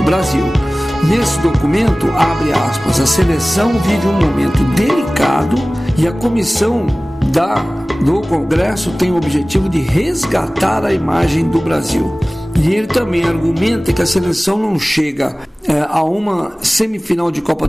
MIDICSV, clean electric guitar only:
0, 0, Header, 1, 2, 480
1, 0, Start_track
1, 0, Key_signature, 3, "major"
1, 0, Tempo, 667408
1, 396, Time_signature, 4, 2, 24, 8
1, 10292, End_track
2, 0, Start_track
2, 0, Title_t, "Clean electric guitar"
2, 0, Program_c, 0, 27
2, 0, Note_on_c, 0, 54, 74
2, 0, Note_on_c, 0, 57, 66
2, 0, Note_on_c, 0, 61, 66
2, 0, Note_on_c, 0, 66, 69
2, 154, Note_off_c, 0, 57, 0
2, 157, Note_on_c, 0, 57, 61
2, 396, Note_off_c, 0, 66, 0
2, 400, Note_on_c, 0, 49, 89
2, 405, Note_on_c, 0, 68, 87
2, 448, Note_off_c, 0, 54, 0
2, 872, Note_off_c, 0, 61, 0
2, 875, Note_on_c, 0, 64, 66
2, 1115, Note_off_c, 0, 68, 0
2, 1118, Note_on_c, 0, 68, 68
2, 1140, Note_off_c, 0, 57, 0
2, 1357, Note_on_c, 0, 52, 69
2, 1591, Note_off_c, 0, 64, 0
2, 1594, Note_on_c, 0, 64, 64
2, 1833, Note_off_c, 0, 68, 0
2, 1836, Note_on_c, 0, 68, 70
2, 2073, Note_on_c, 0, 57, 58
2, 2310, Note_off_c, 0, 49, 0
2, 2313, Note_off_c, 0, 52, 0
2, 2313, Note_on_c, 0, 52, 82
2, 2316, Note_off_c, 0, 64, 0
2, 2319, Note_off_c, 0, 68, 0
2, 2319, Note_on_c, 0, 68, 78
2, 2366, Note_off_c, 0, 57, 0
2, 2553, Note_on_c, 0, 59, 62
2, 2794, Note_on_c, 0, 62, 57
2, 3028, Note_off_c, 0, 68, 0
2, 3031, Note_on_c, 0, 68, 62
2, 3260, Note_off_c, 0, 59, 0
2, 3269, Note_on_c, 0, 59, 72
2, 3504, Note_off_c, 0, 62, 0
2, 3513, Note_on_c, 0, 62, 65
2, 3750, Note_off_c, 0, 68, 0
2, 3753, Note_on_c, 0, 68, 71
2, 3991, Note_off_c, 0, 59, 0
2, 3998, Note_on_c, 0, 59, 60
2, 4232, Note_off_c, 0, 52, 0
2, 4235, Note_on_c, 0, 57, 77
2, 4236, Note_off_c, 0, 68, 0
2, 4239, Note_on_c, 0, 68, 60
2, 4286, Note_off_c, 0, 62, 0
2, 4288, Note_off_c, 0, 59, 0
2, 4478, Note_on_c, 0, 64, 53
2, 4705, Note_off_c, 0, 68, 0
2, 4714, Note_on_c, 0, 68, 59
2, 4948, Note_off_c, 0, 64, 0
2, 4951, Note_on_c, 0, 64, 53
2, 5190, Note_on_c, 0, 61, 61
2, 5430, Note_off_c, 0, 64, 0
2, 5433, Note_on_c, 0, 64, 56
2, 5672, Note_off_c, 0, 61, 0
2, 5675, Note_on_c, 0, 61, 56
2, 5909, Note_off_c, 0, 64, 0
2, 5912, Note_on_c, 0, 64, 57
2, 6149, Note_off_c, 0, 68, 0
2, 6151, Note_off_c, 0, 57, 0
2, 6154, Note_on_c, 0, 57, 74
2, 6157, Note_on_c, 0, 68, 67
2, 6393, Note_off_c, 0, 64, 0
2, 6396, Note_on_c, 0, 64, 55
2, 6625, Note_off_c, 0, 68, 0
2, 6634, Note_on_c, 0, 68, 56
2, 6875, Note_off_c, 0, 64, 0
2, 6878, Note_on_c, 0, 64, 54
2, 7115, Note_off_c, 0, 61, 0
2, 7118, Note_on_c, 0, 61, 58
2, 7358, Note_off_c, 0, 64, 0
2, 7360, Note_on_c, 0, 64, 51
2, 7600, Note_off_c, 0, 61, 0
2, 7603, Note_on_c, 0, 61, 57
2, 7832, Note_off_c, 0, 64, 0
2, 7835, Note_on_c, 0, 64, 55
2, 8071, Note_off_c, 0, 57, 0
2, 8074, Note_on_c, 0, 54, 77
2, 8075, Note_off_c, 0, 68, 0
2, 8079, Note_on_c, 0, 69, 67
2, 8313, Note_off_c, 0, 64, 0
2, 8316, Note_on_c, 0, 64, 61
2, 8553, Note_off_c, 0, 69, 0
2, 8555, Note_on_c, 0, 69, 57
2, 8794, Note_off_c, 0, 64, 0
2, 8796, Note_on_c, 0, 64, 60
2, 9032, Note_off_c, 0, 61, 0
2, 9035, Note_on_c, 0, 61, 63
2, 9269, Note_off_c, 0, 64, 0
2, 9272, Note_on_c, 0, 64, 56
2, 9511, Note_off_c, 0, 61, 0
2, 9514, Note_on_c, 0, 61, 56
2, 9749, Note_off_c, 0, 64, 0
2, 9751, Note_on_c, 0, 64, 57
2, 9986, Note_off_c, 0, 54, 0
2, 9989, Note_on_c, 0, 54, 84
2, 9993, Note_off_c, 0, 69, 0
2, 9996, Note_on_c, 0, 69, 66
2, 10228, Note_off_c, 0, 64, 0
2, 10230, Note_on_c, 0, 64, 55
2, 10292, Note_off_c, 0, 54, 0
2, 10292, Note_off_c, 0, 61, 0
2, 10292, Note_off_c, 0, 64, 0
2, 10292, Note_off_c, 0, 69, 0
2, 10292, End_track
0, 0, End_of_file